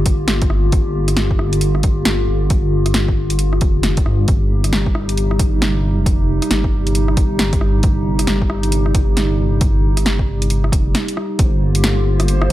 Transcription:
Already playing: G1 D3 A#3 F4 G4
0.06 kick, closed hi-hat
0.28 snare, closed hi-hat
0.42 kick, closed hi-hat
0.50 cross-stick
0.72 kick, closed hi-hat
1.08 cross-stick, closed hi-hat
1.17 G1, snare, closed hi-hat
1.31 kick
1.39 cross-stick
1.53 closed hi-hat
1.61 closed hi-hat
1.75 cross-stick
1.83 G1, kick, closed hi-hat
2.05 snare, closed hi-hat
2.28 G1
2.50 kick, closed hi-hat
2.86 cross-stick, closed hi-hat
2.94 G1, snare, closed hi-hat
3.08 kick
3.30 closed hi-hat
3.39 closed hi-hat
3.53 cross-stick
3.61 F1, kick, closed hi-hat
3.83 snare, closed hi-hat
3.97 kick, closed hi-hat
4.06 G2, cross-stick
4.28 G1 C3 G3 D#4 G4, kick, closed hi-hat
4.64 cross-stick, closed hi-hat
4.73 snare, closed hi-hat
4.86 kick
4.95 cross-stick
5.09 closed hi-hat
5.17 closed hi-hat
5.31 cross-stick
5.39 kick, closed hi-hat
5.62 snare, closed hi-hat
5.98 F1
6.06 kick, closed hi-hat
6.42 cross-stick, closed hi-hat
6.50 G1, snare, closed hi-hat
6.64 kick
6.87 closed hi-hat
6.95 closed hi-hat
7.08 cross-stick
7.17 kick, closed hi-hat
7.39 snare, closed hi-hat
7.53 kick, closed hi-hat
7.61 cross-stick
7.83 kick, closed hi-hat
8.19 cross-stick, closed hi-hat
8.27 G1, snare, closed hi-hat
8.42 kick
8.50 cross-stick
8.63 closed hi-hat
8.72 closed hi-hat
8.86 cross-stick
8.95 G1, kick, closed hi-hat
9.17 snare, closed hi-hat
9.39 G1
9.61 kick, closed hi-hat
9.97 cross-stick, closed hi-hat
10.06 G1, snare, closed hi-hat
10.19 kick
10.42 closed hi-hat
10.50 closed hi-hat
10.64 cross-stick
10.72 F1, kick, closed hi-hat
10.95 snare, closed hi-hat
11.08 closed hi-hat
11.17 cross-stick
11.39 G1 D3 A#3 F4 G4 C5, kick, closed hi-hat
11.75 closed hi-hat
11.84 snare, closed hi-hat
12.20 cross-stick, closed hi-hat
12.28 closed hi-hat
12.42 cross-stick

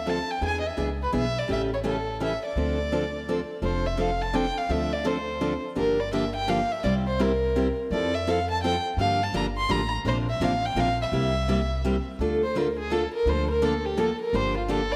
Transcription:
Already playing: D2 E5
0.06 D3 F3 C4 D4 A4 A5
0.31 G5
0.41 E2 E3 B3 D4 G#4
0.46 G#5
0.60 D#5
0.67 E5
0.77 C#2 E3 B3 D4 G#4
1.03 B4
1.12 B1 E3 B3 D4 G#4 E5
1.39 D5
1.48 A1 C#3 E3 A3 C#4 G4
1.52 E5
1.74 C#5
1.83 C#3 E3 A3 C#4 G4
1.88 A4
2.20 C#3 E3 A3 C#4 G4 E5
2.46 D5
2.56 D2 D3 F3 C4 D4 A4
2.92 D3 F3 C4 D4 A4
3.28 D3 F3 C4 D4 A4
3.62 F1 F3 C4 D4 A4 C5
3.87 E5
3.97 F3 C4 D4 A4 F5
4.22 A5
4.33 F3 C4 D4 A4 G5
4.58 F5
4.69 D2 D3 F3 C4 D4 A4 E5
4.93 D5
5.04 D3 F3 C4 D4 A4 C5
5.41 D3 F3 C4 D4 A4
5.75 G1 D3 F3 A#3 D4 G4 A#4
6.00 D5
6.13 D3 F3 A#3 D4 G4 E5
6.36 G5
6.47 D3 F3 A#3 D4 G4 F5
6.72 E5
6.83 C2 C3 G3 C4 E4 G4 D5
7.08 C5
7.19 C3 G3 C4 E4 G4 A#4
7.56 C3 G3 C4 E4 G4
7.91 F2 F3 C4 E4 A4 D5
8.15 E5
8.27 F3 C4 E4 A4 F5
8.51 A5
8.63 F3 C4 E4 A4 G5
8.97 G2 D3 F3 A#3 D4 G4 F5
9.23 A5
9.33 G1 D3 F3 A#3 D4 G4
9.37 A#5
9.58 C6
9.69 A1 D3 F3 A#3 D4 G4 A#5
10.05 A#1 C3 F3 A#3 D4 A#4 C5
10.30 E5
10.40 A1 C3 F3 A#3 D4 A#4 F5
10.66 G5
10.75 A#1 C3 F3 A#3 D4 A#4
10.80 F5
11.02 E5
11.12 C2 C3 G3 A#3 E4 G4
11.48 C3 G3 A#3 E4 G4
11.84 C3 G3 A#3 E4 G4
12.19 D2 D3 A3 D4 F4 A4
12.43 C5
12.55 D3 A3 D4 F4 A4 A#4
12.79 G#4
12.90 D3 A3 D4 F4 A4
13.14 A#4
13.26 D2 D3 F3 A#3 D4 A4 C5
13.51 A#4
13.62 D3 F3 A#3 D4 A4
13.85 G4
13.97 D3 F3 A#3 D4 A4
14.21 A#4
14.33 G1 D3 F3 A#3 D4 G4 C5
14.58 F4
14.68 D3 F3 A#3 D4 G4 A4
14.92 D5

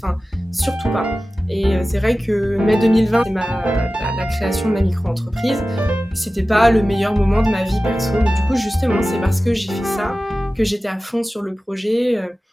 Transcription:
0.06 D2
0.22 muted upright bass stroke
0.33 F2
0.59 E2 G5
0.85 A2 A3 D4 G4 A#4
1.01 F5, muted upright bass stroke
1.11 G2
1.38 F2
1.63 D2 G3 C4 F4 A4
1.90 C2
2.17 A#1
2.43 G1
2.58 F3 A#3 E4 G4
2.69 A1
2.73 A5
2.86 muted upright bass stroke
2.96 A#1
3.15 G5
3.22 G1
3.37 A5, muted upright bass stroke
3.48 A1 G5
3.56 G1
3.64 F1 A#3 E4 A4 C5 E5
3.75 A#1 F5
3.91 A5, muted upright bass stroke
4.01 C2 A#5
4.20 F5
4.27 D2
4.43 D4 G4 A4 A#4
4.53 E2
4.80 F2
5.06 A#2
5.32 A2 F5
5.48 A#3 E4 A4 C5
5.59 G2
5.78 D5
5.85 F2 C5
6.11 E2
6.38 D2
6.53 F3 A#3 E4 G4
6.64 A1
6.90 G1 G5
7.16 F1
7.35 F5
7.42 A1 A5
7.68 A#1 G5
7.84 A#3 E4 A4 C5
7.95 C2
8.14 F5
8.21 C#2
8.26 A5
8.47 D2
8.53 G5
8.64 muted upright bass stroke
8.74 E2
8.89 G3 C4 F4 A4 F5
8.99 F2
9.06 A5
9.26 F#2
9.52 G2
9.68 G3 C4 F4 A4
9.78 D2 G4
9.94 F4, muted upright bass stroke
10.04 F2 G4
10.20 muted upright bass stroke
10.30 F1
10.57 G1

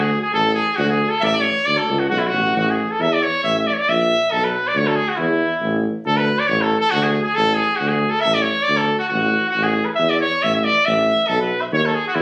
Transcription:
Already playing: D2
0.00 G#4
0.22 G#4
0.34 A1 A4
0.54 G#4
0.76 D2 F#4
0.89 G#4
1.09 A4
1.21 A1 D5 E5
1.25 E5
1.33 D5
1.41 C#5
1.66 D2 D5
1.77 A4
1.89 C#2
1.99 F#4
2.09 B1 F#4
2.19 E4
2.27 F#4
2.34 A1
2.56 A1 F#4
2.70 G#4
2.91 A4
2.99 E2 E5
3.13 D5
3.23 C#5
3.43 A1 E5
3.59 E5
3.67 D5
3.73 C#5
3.79 D5
3.88 A#1 E5
4.31 B1 A4
4.44 B4
4.67 D5
4.75 D2 C#5
4.87 A4
4.95 G#4
5.08 F#4
5.17 E2 E4
5.62 A1
6.06 D2 A4
6.17 B4
6.39 D5
6.47 A1 C#5
6.62 A4
6.80 A4
6.91 D2 F#4
7.03 G#4
7.23 G#4
7.35 A1 A4
7.54 G#4
7.76 F#4
7.80 D2
7.88 G#4
8.10 A4
8.20 E5
8.25 A1
8.34 D5
8.42 C#5
8.63 D5
8.68 D2
8.77 A4
8.99 F#4
9.08 A1 F#4
9.49 F#4
9.56 A1
9.63 G#4
9.85 B4
9.95 E5
9.99 E2
10.10 D5
10.21 C#5
10.43 A1 E5
10.55 E5
10.64 D5
10.85 A1 E5
11.27 B1 A4
11.41 B4
11.61 E5
11.72 D#2 C#5
11.86 A4
11.95 G#4
12.08 F#4
12.15 E2 E4

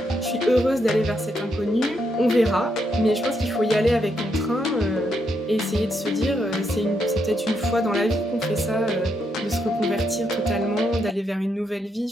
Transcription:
Already playing: A#3 C5
0.10 A#3 G5, clap, shekere
0.25 F5
0.41 F4, clap, shekere
0.56 F4 A#4, clap, shekere
0.88 D#3 C5, clap, shekere
1.04 D#3, shekere
1.19 A#4
1.35 D#4 G4 A#4, clap, shekere
1.52 D#3, shekere
1.67 A4 A#4
1.82 A#3, clap, shekere
1.98 A#3 F5
2.14 F5
2.29 F4, clap, shekere
2.45 F4 D5, clap, shekere
2.77 A#4 C5, clap, shekere
2.92 A#3 F5, shekere
3.08 D#5 G5
3.23 D5, clap, shekere
3.40 A#3, shekere
3.55 A#4 F5
3.71 D#3, clap, shekere
3.87 D#3, shekere
4.02 A#4
4.18 A#3, clap, shekere
4.33 A#3 D#4 G4, clap, shekere
4.65 D#4 F4, clap, shekere
4.80 D#3 A#4, shekere
4.96 A4 C5
5.12 G4, clap, shekere
5.28 D#3, shekere
5.59 G3, clap, shekere
5.74 G3 D5, shekere
5.91 D5
6.06 D4, clap, shekere
6.22 D4 G4 A#4, clap, shekere
6.53 F3 A4, clap, shekere
6.69 F3 C5, shekere
6.85 A#4 D5
7.00 A4 C5, clap, shekere
7.16 F3, shekere
7.31 F4 C5
7.47 A#3, clap, shekere
7.63 A#3 F5, clap, shekere
7.79 F5
7.94 F4, clap, shekere
8.10 F4 A#4 D5, shekere
8.42 D#3 C5, clap, shekere
8.57 D#3 A#4, shekere
8.73 A4 C5
8.88 G4 A#4, clap, shekere
9.04 D#3, shekere
9.20 D#4 A#4
9.35 A#3, clap, shekere
9.51 A#3 F5, shekere
9.67 F5
9.83 F4, clap, shekere
9.98 F4 A#4 D5, clap, shekere
10.30 A#4 C5, clap, shekere
10.45 A#3 F5, shekere
10.61 D#5 G5
10.77 D5 F5, clap, shekere
10.93 A#3, shekere

